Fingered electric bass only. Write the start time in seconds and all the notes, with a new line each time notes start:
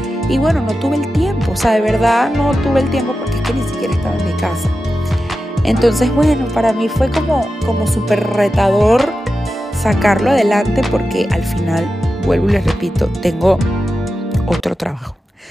0.23 A1
0.50 G2
1.15 G1
1.62 muted fingered electric bass stroke
1.88 A#1
2.35 G1
2.54 F1
3.27 G#1
3.92 F1
4.19 F2
4.85 F1
5.31 muted fingered electric bass stroke
5.58 G#1
5.77 A#1
6.96 D2
7.62 F2
7.88 A#2
8.54 A#2
9.00 muted fingered electric bass stroke
9.27 A#1
9.73 F1
9.92 G1
10.65 A#1
11.31 A1
11.58 G2
12.23 G1
12.69 muted fingered electric bass stroke
12.96 A#1
13.42 F1
13.61 G1
14.35 A#1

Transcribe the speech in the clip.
Y bueno, no tuve el tiempo, o sea, de verdad no tuve el tiempo porque es que ni siquiera estaba en mi casa. Entonces, bueno, para mí fue como, como súper retador sacarlo adelante porque al final, vuelvo y les repito, tengo otro trabajo